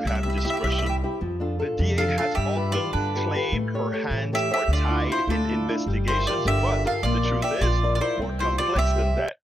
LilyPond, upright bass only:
\new Staff \with { instrumentName = "Upright bass" } { \clef bass \time 6/8 \key g \dorian \tempo 4. = 104 c,4. c,4. | f,4. f,4. | g,4. g,4. | a,4. a,4. |
d,4. d,4. | g,,4. g,,4. | bes,,4. bes,,4. | c,4. c,4. | }